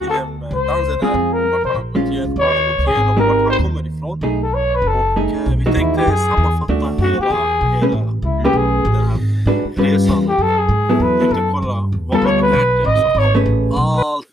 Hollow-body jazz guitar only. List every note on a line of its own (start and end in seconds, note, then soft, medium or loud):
1.02 1.42 G#3 medium
1.02 1.42 C4 medium
1.02 1.42 F4 medium
1.95 2.35 G#3 medium
1.95 2.35 C#4 medium
1.95 2.35 F4 medium
3.17 3.57 G#3 medium
3.17 3.58 C4 medium
3.17 3.58 D#4 medium
3.17 3.58 G4 medium
4.23 4.40 A3 soft
4.23 4.40 D#4 medium
4.23 4.40 G#4 medium
5.16 5.46 A3 medium
5.16 5.46 D#4 medium
5.16 5.47 G#4 medium
5.66 6.05 E3 medium
5.66 6.05 G#3 medium
5.66 6.06 D#4 medium
5.66 6.06 F#4 medium
6.69 7.15 A3 medium
6.69 7.15 D4 medium
6.69 7.16 F#4 medium
7.82 7.92 A3 medium
7.82 7.92 C#4 medium
7.82 7.92 G#4 medium
7.82 7.92 B4 medium
8.44 8.83 A3 medium
8.44 8.84 C#4 medium
8.44 8.84 G#4 medium
8.44 8.84 B4 medium
9.47 9.64 G#3 medium
9.47 9.64 D4 medium
9.47 9.65 F#4 medium
9.47 9.65 B4 medium
9.78 10.24 G3 medium
9.78 10.24 C#4 medium
9.78 10.24 F4 medium
9.78 10.24 B4 medium
10.89 11.18 F#3 medium
10.89 11.18 B3 medium
10.89 11.19 E4 medium
10.89 11.19 A4 medium
11.20 11.30 F#3 medium
11.20 11.31 B3 medium
11.20 11.31 E4 medium
11.20 11.31 A4 medium
12.12 12.52 G3 medium
12.12 12.52 B3 medium
12.12 12.53 F4 medium
12.12 12.53 A4 medium
13.35 13.75 A3 medium
13.35 13.75 C#4 medium
13.35 13.76 G#4 medium
13.35 13.76 B4 medium